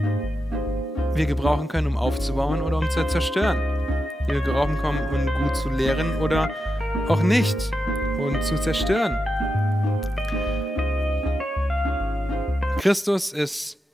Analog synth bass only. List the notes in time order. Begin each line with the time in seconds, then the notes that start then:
Already playing: G#2
0.23 G#1
0.67 G#1
0.97 C#2
1.45 C#2
1.75 C#2
2.19 G#1
2.67 C#2
3.11 C#2
3.42 C#2
3.89 C#2
4.20 C#2
4.64 G#1
5.12 C#2
5.56 G#1
5.87 G#1
6.35 G#1
6.65 G#1
7.10 G#2
7.58 G#1
8.02 G#1
8.32 G#1
8.80 G#1
9.11 G#1
9.55 G#2
10.03 G#1
10.46 G#1
10.77 C#2
11.26 C#2
11.56 C#2
12.00 G#1
12.48 C#2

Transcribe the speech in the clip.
wir gebrauchen können, um aufzubauen oder um zu zerstören. Die wir gebrauchen können, um gut zu lehren oder auch nicht und zu zerstören. Christus ist